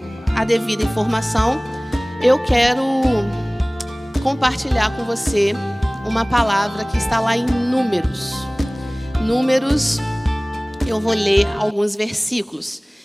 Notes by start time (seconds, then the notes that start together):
Already playing: E2 C3 E3 G3 E4 C6 E6
0.00 C4 E4 C5
0.11 G3 C4 E4 C5
0.27 D2 D3 F3 A3 D4 F4 A4 E6 F6, kick
0.41 D3
0.53 A3 D4 F4 A4 D6, tambourine
0.81 A1 D3 A3 D4 F4 A4 G6, kick, snare, clap, tambourine
0.85 G4
1.09 A3 D4 F4 A4 E6 A6, tambourine
1.23 D4 F4 A4
1.37 D2 A4 D6 A6, kick, tambourine
1.51 D4 F4 A4
1.64 A3 D4 F4 A4 A5
1.79 D4 F4 A4
1.92 F2 D3 A3 D4 F4 A4 A#4 E6 A#6, kick, snare, clap, tambourine
2.21 A3 D4 F4 A4 D6 A6, tambourine
2.35 D4 F4 A4
2.48 D2 D3 A3 D4 F4 A4 A5, kick, tambourine
2.63 D3
2.75 A3 D4 F4 A4, tambourine
3.03 A1 D3 A3 D4 F4 A4 F6, kick, snare, clap, tambourine
3.32 A3 D4 F4 A4 A5
3.45 D4 F4 A4
3.60 D2 F4 F6, kick, tambourine
3.73 D4 F4 A4
3.87 A3 D4 F4 A4 D6, tambourine
4.02 D4 F4 A4
4.15 A1 D3 A3 D4 F4 A4, kick, snare, clap, tambourine
4.44 C2 A3 D4 F4 A4
4.58 D4 F4 A4
4.70 C2 C3 E3 G3 C4 E4 G4 C5 E5 E6 G6, kick
4.86 C3
4.99 G3 C4 E4 C5 C6, tambourine
5.26 G2 C3 E3 G3 C4 E4 C5, kick, snare, clap, tambourine
5.53 G3 C4 E4 G4 C5 E6 G6
5.68 G3 C4 E4 C5
5.82 C2 C6, kick, tambourine
5.96 G3 C4 E4 C5
6.10 G3 C4 E4 C5 G5, tambourine
6.38 E2 C3 E3 G3 C4 E4 C5 E6, kick, snare, clap, tambourine
6.66 G3 C4 E4 G4 C6 G6, tambourine
6.70 C5
6.79 G3 C4 E4 C5
6.92 C2 C3 E3 G3 C4 D4 E4 A4 C5 E5 G5 A6, kick
7.07 C3
7.20 G3 C4 E4 C5 E6, tambourine
7.48 G2 C3 E3 G3 C4 E4 C5 G6, kick, snare, clap, tambourine
7.52 G4
7.76 G3 C4 E4 G4 C5 G5 G6, tambourine
7.90 G3 C4 E4 C5
8.04 C2 E6, kick, tambourine
8.18 G3 C4 E4 C5
8.31 G3 C4 E4 C5 C6, tambourine
8.45 G3 C4 E4 C5
8.59 C2 C3 E3 G3 C4 E4 C5 G5, kick, snare, clap, tambourine
8.87 G3 C4 E4 C5, tambourine
9.01 G3 C4 E4 C5
9.14 D2 D3 F3 A3 D4 F4 A4 D5 E6 F6, kick
9.28 D3
9.43 A3 D4 F4 A4 D6, tambourine
9.70 A1 D3 A3 D4 F4 A4, kick, snare, clap, tambourine
9.97 A3 D4 F4 A4 E6 A6, tambourine
10.26 D2 A4 D6 A6, kick, tambourine
10.39 D4 F4 A4
10.53 A3 D4 F4 A4 A5, tambourine
10.67 D4 F4 A4
10.81 F2 D3 A3 D4 F4 A4, kick, snare, clap, tambourine
11.08 A3 D4 F4 G4 A4 D6 G6, tambourine
11.23 D4 F4 A4
11.37 D2 D3 F3 G3 A3 D4 F4 A4 D5 A5 F6, kick
11.53 D3
11.64 A3 D4 F4, tambourine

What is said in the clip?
a devida informação, eu quero compartilhar com você uma palavra que está lá em Números. Números, eu vou ler alguns versículos.